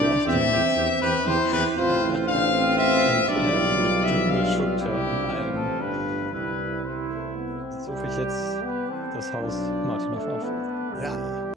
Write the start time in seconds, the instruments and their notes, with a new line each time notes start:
Already playing: euphonium D4, trumpet D5
0.00 tuba C2, french horn E4, trumpet G4
0.25 tuba E2, french horn C4, euphonium C4, trumpet G4 E5
0.51 tuba E2, french horn C4, euphonium C4, trumpet G4
0.76 tuba E2, french horn C4, trumpet G4
1.01 tuba E2, french horn C4, trumpet G4 B4
1.26 tuba E2, french horn C4, euphonium E4, trumpet G4 C5
1.51 tuba E2, french horn C4, trumpet G4 B4
1.77 tuba A1, french horn C4, euphonium F4, trumpet F4 C5
2.02 euphonium E4
2.27 french horn C4, euphonium D4, trumpet F4 F5
2.54 euphonium C4
2.78 euphonium C4, trumpet E5
3.28 tuba B1, french horn G3, euphonium D4, trumpet F4 D5
3.52 euphonium E4
3.78 euphonium F4
4.03 euphonium E4, trumpet E5
4.28 french horn G3, euphonium D4, trumpet F4 F5
4.54 euphonium F4
4.79 tuba C2, french horn G3, euphonium E4, trumpet E4 G4
5.04 euphonium D4
5.30 tuba A1, french horn F3, euphonium C4, trumpet F4
5.56 trumpet A4
5.80 tuba G1, french horn G3, euphonium D4, trumpet F4 B4
6.32 tuba C2, french horn G3, euphonium E4, trumpet E4 B4
6.84 french horn G3, trumpet E4 C5
7.10 french horn A3
7.35 french horn B3
7.62 french horn C4
7.88 tuba C2, french horn G3, trumpet E4 G4
8.14 trumpet G4
8.40 euphonium E3
8.63 french horn B3, trumpet B4
8.88 euphonium E3, french horn C4, trumpet A4 C5
9.17 trumpet G4
9.39 tuba B1, french horn D4, trumpet F4 D5
9.92 euphonium F3, trumpet E4
10.15 french horn A3, trumpet D4 A4
10.42 euphonium F3, french horn B3, trumpet E4 B4
10.69 trumpet D4
10.93 tuba C2, french horn G3, trumpet E4 G4
11.43 euphonium E3, trumpet G4